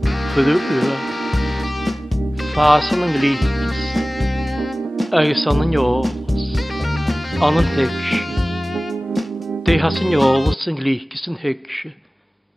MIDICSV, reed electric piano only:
0, 0, Header, 1, 2, 480
1, 0, Start_track
1, 0, Key_signature, -3, "minor"
1, 0, Tempo, 521739
1, 1227, Time_signature, 4, 2, 24, 8
1, 9697, End_track
2, 0, Start_track
2, 0, Title_t, "Reed electric piano"
2, 0, Program_c, 0, 4
2, 0, Note_on_c, 0, 58, 80
2, 0, Note_on_c, 0, 62, 77
2, 0, Note_on_c, 0, 63, 76
2, 0, Note_on_c, 0, 67, 89
2, 349, Note_off_c, 0, 58, 0
2, 352, Note_off_c, 0, 62, 0
2, 357, Note_off_c, 0, 63, 0
2, 359, Note_off_c, 0, 67, 0
2, 386, Note_on_c, 0, 58, 77
2, 391, Note_on_c, 0, 62, 67
2, 397, Note_on_c, 0, 63, 68
2, 403, Note_on_c, 0, 70, 88
2, 609, Note_off_c, 0, 58, 0
2, 616, Note_off_c, 0, 62, 0
2, 619, Note_off_c, 0, 63, 0
2, 620, Note_on_c, 0, 58, 78
2, 622, Note_off_c, 0, 70, 0
2, 627, Note_on_c, 0, 62, 68
2, 632, Note_on_c, 0, 63, 71
2, 639, Note_on_c, 0, 70, 80
2, 963, Note_off_c, 0, 58, 0
2, 966, Note_off_c, 0, 62, 0
2, 969, Note_off_c, 0, 63, 0
2, 973, Note_off_c, 0, 70, 0
2, 982, Note_on_c, 0, 58, 74
2, 990, Note_on_c, 0, 62, 68
2, 991, Note_on_c, 0, 63, 68
2, 999, Note_on_c, 0, 65, 76
2, 1208, Note_off_c, 0, 58, 0
2, 1215, Note_off_c, 0, 62, 0
2, 1215, Note_off_c, 0, 63, 0
2, 1219, Note_on_c, 0, 58, 71
2, 1220, Note_off_c, 0, 65, 0
2, 1226, Note_on_c, 0, 62, 64
2, 1231, Note_on_c, 0, 63, 64
2, 1237, Note_on_c, 0, 70, 80
2, 1901, Note_off_c, 0, 58, 0
2, 1905, Note_off_c, 0, 62, 0
2, 1908, Note_off_c, 0, 63, 0
2, 1911, Note_off_c, 0, 70, 0
2, 1941, Note_on_c, 0, 58, 83
2, 1946, Note_on_c, 0, 62, 80
2, 1950, Note_on_c, 0, 63, 76
2, 1956, Note_on_c, 0, 67, 89
2, 2849, Note_off_c, 0, 58, 0
2, 2851, Note_off_c, 0, 62, 0
2, 2853, Note_off_c, 0, 63, 0
2, 2856, Note_off_c, 0, 67, 0
2, 2895, Note_on_c, 0, 58, 73
2, 2901, Note_on_c, 0, 62, 62
2, 2905, Note_on_c, 0, 63, 65
2, 2908, Note_on_c, 0, 67, 75
2, 3127, Note_off_c, 0, 58, 0
2, 3130, Note_off_c, 0, 62, 0
2, 3132, Note_off_c, 0, 63, 0
2, 3133, Note_off_c, 0, 67, 0
2, 3140, Note_on_c, 0, 58, 75
2, 3147, Note_on_c, 0, 62, 76
2, 3149, Note_on_c, 0, 63, 75
2, 3155, Note_on_c, 0, 67, 85
2, 3595, Note_off_c, 0, 58, 0
2, 3599, Note_off_c, 0, 62, 0
2, 3600, Note_off_c, 0, 63, 0
2, 3603, Note_off_c, 0, 67, 0
2, 3616, Note_on_c, 0, 58, 76
2, 3620, Note_on_c, 0, 62, 69
2, 3627, Note_on_c, 0, 63, 67
2, 3632, Note_on_c, 0, 67, 83
2, 4187, Note_off_c, 0, 58, 0
2, 4189, Note_off_c, 0, 62, 0
2, 4192, Note_off_c, 0, 63, 0
2, 4195, Note_off_c, 0, 67, 0
2, 4211, Note_on_c, 0, 58, 91
2, 4218, Note_on_c, 0, 62, 85
2, 4223, Note_on_c, 0, 63, 85
2, 4228, Note_on_c, 0, 67, 108
2, 4445, Note_off_c, 0, 58, 0
2, 4448, Note_off_c, 0, 62, 0
2, 4451, Note_off_c, 0, 63, 0
2, 4453, Note_off_c, 0, 67, 0
2, 4458, Note_on_c, 0, 58, 93
2, 4465, Note_on_c, 0, 62, 81
2, 4471, Note_on_c, 0, 63, 89
2, 4475, Note_on_c, 0, 65, 105
2, 4801, Note_off_c, 0, 58, 0
2, 4804, Note_off_c, 0, 62, 0
2, 4807, Note_off_c, 0, 63, 0
2, 4810, Note_off_c, 0, 65, 0
2, 4814, Note_on_c, 0, 58, 83
2, 4816, Note_on_c, 0, 62, 78
2, 4821, Note_on_c, 0, 63, 81
2, 4828, Note_on_c, 0, 70, 94
2, 5036, Note_off_c, 0, 58, 0
2, 5041, Note_off_c, 0, 62, 0
2, 5045, Note_off_c, 0, 63, 0
2, 5047, Note_on_c, 0, 58, 84
2, 5052, Note_on_c, 0, 62, 81
2, 5053, Note_off_c, 0, 70, 0
2, 5056, Note_on_c, 0, 63, 79
2, 5062, Note_on_c, 0, 67, 96
2, 5735, Note_off_c, 0, 58, 0
2, 5738, Note_off_c, 0, 62, 0
2, 5740, Note_off_c, 0, 63, 0
2, 5743, Note_off_c, 0, 67, 0
2, 5767, Note_on_c, 0, 58, 79
2, 5774, Note_on_c, 0, 62, 75
2, 5778, Note_on_c, 0, 63, 80
2, 5782, Note_on_c, 0, 67, 89
2, 6682, Note_off_c, 0, 58, 0
2, 6685, Note_off_c, 0, 62, 0
2, 6687, Note_off_c, 0, 63, 0
2, 6689, Note_off_c, 0, 67, 0
2, 6722, Note_on_c, 0, 58, 65
2, 6730, Note_on_c, 0, 62, 62
2, 6736, Note_on_c, 0, 63, 63
2, 6742, Note_on_c, 0, 67, 74
2, 6960, Note_off_c, 0, 58, 0
2, 6964, Note_off_c, 0, 62, 0
2, 6965, Note_on_c, 0, 56, 73
2, 6967, Note_off_c, 0, 63, 0
2, 6970, Note_off_c, 0, 67, 0
2, 6971, Note_on_c, 0, 60, 73
2, 6978, Note_on_c, 0, 63, 74
2, 6983, Note_on_c, 0, 67, 85
2, 7428, Note_off_c, 0, 56, 0
2, 7431, Note_off_c, 0, 60, 0
2, 7435, Note_off_c, 0, 63, 0
2, 7437, Note_off_c, 0, 67, 0
2, 7447, Note_on_c, 0, 56, 68
2, 7456, Note_on_c, 0, 60, 65
2, 7458, Note_on_c, 0, 63, 64
2, 7462, Note_on_c, 0, 68, 79
2, 8023, Note_off_c, 0, 56, 0
2, 8027, Note_off_c, 0, 60, 0
2, 8028, Note_off_c, 0, 63, 0
2, 8030, Note_off_c, 0, 68, 0
2, 8039, Note_on_c, 0, 56, 90
2, 8045, Note_on_c, 0, 60, 80
2, 8050, Note_on_c, 0, 63, 82
2, 8053, Note_on_c, 0, 68, 106
2, 8279, Note_off_c, 0, 56, 0
2, 8282, Note_off_c, 0, 60, 0
2, 8285, Note_off_c, 0, 63, 0
2, 8286, Note_off_c, 0, 68, 0
2, 8290, Note_on_c, 0, 56, 90
2, 8296, Note_on_c, 0, 60, 78
2, 8303, Note_on_c, 0, 63, 80
2, 8310, Note_on_c, 0, 67, 104
2, 8637, Note_off_c, 0, 56, 0
2, 8638, Note_off_c, 0, 60, 0
2, 8644, Note_off_c, 0, 63, 0
2, 8647, Note_off_c, 0, 67, 0
2, 8648, Note_on_c, 0, 56, 90
2, 8649, Note_on_c, 0, 60, 78
2, 8658, Note_on_c, 0, 63, 82
2, 8665, Note_on_c, 0, 67, 95
2, 8879, Note_off_c, 0, 56, 0
2, 8884, Note_off_c, 0, 60, 0
2, 8889, Note_off_c, 0, 63, 0
2, 8890, Note_on_c, 0, 56, 82
2, 8892, Note_off_c, 0, 67, 0
2, 8898, Note_on_c, 0, 60, 78
2, 8901, Note_on_c, 0, 63, 77
2, 8910, Note_on_c, 0, 67, 96
2, 9578, Note_off_c, 0, 56, 0
2, 9581, Note_off_c, 0, 60, 0
2, 9583, Note_off_c, 0, 63, 0
2, 9588, Note_off_c, 0, 67, 0
2, 9611, Note_on_c, 0, 56, 75
2, 9617, Note_on_c, 0, 60, 66
2, 9623, Note_on_c, 0, 63, 66
2, 9627, Note_on_c, 0, 68, 81
2, 9697, Note_off_c, 0, 56, 0
2, 9697, Note_off_c, 0, 60, 0
2, 9697, Note_off_c, 0, 63, 0
2, 9697, Note_off_c, 0, 68, 0
2, 9697, End_track
0, 0, End_of_file